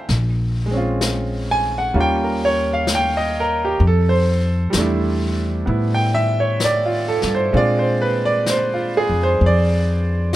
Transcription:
0.00 0.10 D4 medium
0.00 0.10 F5 medium
0.00 0.10 G5 loud
0.00 0.10 A5 medium
0.09 1.90 A#1 medium
0.09 brush sweep soft
0.09 snare soft
0.66 1.92 G#3 medium
0.71 1.94 C4 soft
0.71 1.94 C#4 soft
0.77 1.94 F4 medium
1.01 brush sweep soft
1.01 snare soft
1.01 hi-hat pedal medium
1.51 1.72 G#5 loud
1.78 1.93 F#5 medium
1.94 3.76 D#2 medium
1.94 3.80 G3 medium
1.94 3.80 A#3 medium
1.94 3.80 C#4 soft
1.94 3.81 F4 medium
1.94 brush sweep soft
2.01 2.27 G5 medium
2.24 2.54 A#4 medium
2.45 2.65 C#5 medium
2.73 2.87 F5 medium
2.87 brush sweep soft
2.87 snare medium
2.87 hi-hat pedal medium
2.95 3.21 G5 loud
3.17 3.47 D#5 medium
3.40 3.59 A#4 medium
3.65 3.79 G4 medium
3.80 4.69 F2 loud
3.80 brush sweep soft
3.87 4.13 A4 medium
4.09 4.28 C5 medium
4.70 5.62 E2 medium
4.70 7.51 G3 medium
4.70 7.53 A3 medium
4.70 brush sweep soft
4.70 snare medium
4.70 hi-hat pedal medium
4.77 7.53 D4 medium
4.77 5.67 E4 medium
5.66 7.18 A2 medium
5.66 7.52 B3 soft
5.66 7.54 E4 medium
5.66 brush sweep soft
5.94 6.26 G5 medium
6.14 6.36 E5 loud
6.40 6.57 C#5 medium
6.60 brush sweep soft
6.60 snare medium
6.60 hi-hat pedal medium
6.64 6.92 D5 loud
6.86 7.18 F4 medium
7.08 7.30 A4 medium
7.22 7.51 G2 medium
7.22 snare soft
7.35 7.51 C5 medium
7.52 9.05 A#2 loud
7.52 10.36 G#3 medium
7.52 10.36 C4 medium
7.52 10.36 D4 medium
7.52 8.72 F4 medium
7.52 brush sweep soft
7.57 7.85 D5 loud
7.79 8.12 C5 medium
8.01 8.23 B4 medium
8.25 8.43 D5 loud
8.46 8.78 C5 medium
8.46 brush sweep soft
8.46 snare medium
8.46 hi-hat pedal medium
8.74 9.06 F4 medium
8.97 9.18 G#4 medium
9.10 9.38 F2 medium
9.23 9.39 C5 medium
9.39 10.36 F2 medium
9.39 brush sweep soft
9.46 9.82 D5 medium

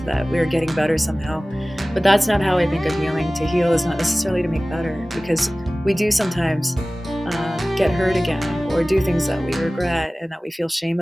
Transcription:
0.00 0.12 C3 medium
0.00 0.15 C4 medium
0.00 0.16 D4 soft
0.13 0.92 C2 medium
0.13 1.22 C3 medium
0.13 0.66 C4 medium
0.13 kick medium
0.42 1.49 C4 soft
0.69 1.77 G3 medium
0.69 1.28 A3 medium
0.69 clap medium
0.96 1.30 D2 medium
0.96 2.06 D4 medium
1.23 2.40 C3 medium
1.23 1.83 G3 medium
1.23 kick loud
1.50 1.75 C2 medium
1.50 2.40 C4 soft
1.78 2.06 D2 medium
1.78 2.39 G3 medium
1.78 clap loud
1.82 2.11 A#3 medium
2.06 2.29 C2 medium
2.06 2.36 C4 medium
2.06 2.61 D4 medium
2.34 2.57 D2 medium
2.34 3.44 D3 medium
2.34 2.80 D4 loud
2.34 kick medium
2.61 3.07 D2 medium
2.61 3.71 D4 medium
2.79 3.21 G4 loud
2.90 4.00 F3 medium
2.90 clap medium
3.17 3.63 D2 medium
3.17 4.27 F4 medium
3.17 4.04 F4 loud
3.45 4.55 D3 medium
3.45 kick loud
3.72 4.01 C2 medium
3.72 4.61 D4 medium
4.00 4.24 D2 medium
4.00 5.12 F3 medium
4.00 4.59 A3 medium
4.00 clap loud
4.27 4.51 A#1 medium
4.27 5.39 F4 medium
4.56 5.35 C2 medium
4.56 5.66 C3 medium
4.56 4.87 C4 loud
4.56 kick medium
4.84 5.15 A#3 medium
4.84 5.93 C4 medium
5.11 6.21 F3 medium
5.11 5.68 A3 medium
5.11 clap medium
5.39 5.61 C2 medium
5.39 6.49 F4 medium
5.39 clap medium
5.66 5.89 D2 medium
5.66 6.83 C3 medium
5.66 kick loud
5.94 6.82 C4 medium
5.94 muted fingered electric bass stroke soft
6.08 6.19 C2 medium
6.21 6.82 F3 medium
6.21 clap loud
6.35 6.47 C2 medium
6.48 6.71 C3 medium
6.48 6.82 F4 soft
6.76 7.42 A#1 medium
6.76 7.85 A#2 medium
6.76 8.76 A#4 medium
6.76 kick loud
6.76 crash medium
7.04 8.75 A#3 medium
7.04 7.30 D4 medium
7.04 tambourine medium
7.32 8.41 F3 medium
7.32 7.62 F4 medium
7.32 clap loud
7.59 7.82 A#1 loud
7.59 7.91 G4 loud
7.59 clap medium
7.59 tambourine medium
7.86 8.10 C2 medium
7.86 8.69 A#2 medium
7.86 8.31 F4 loud
7.86 kick loud
8.14 8.59 A#1 medium
8.14 8.99 D4 medium
8.14 tambourine medium
8.30 8.72 D4 loud
8.42 8.75 F3 medium
8.42 clap loud
8.69 8.92 C2 loud
8.69 8.95 C3 medium
8.69 8.97 D#4 medium
8.69 tambourine medium
8.96 9.63 C2 loud
8.96 10.05 C3 medium
8.96 9.41 D4 loud
8.96 10.05 G4 medium
8.96 kick loud
9.25 10.05 C4 medium
9.25 tambourine medium
9.40 9.81 C4 medium
9.53 10.05 G3 medium
9.53 clap loud
9.80 10.03 C2 loud
9.80 9.94 C4 medium
9.80 tambourine medium

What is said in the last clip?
That we're getting better somehow, but that's not how I think of healing. To heal is not necessarily to make better, because we do sometimes um, get hurt again or do things that we regret and that we feel shame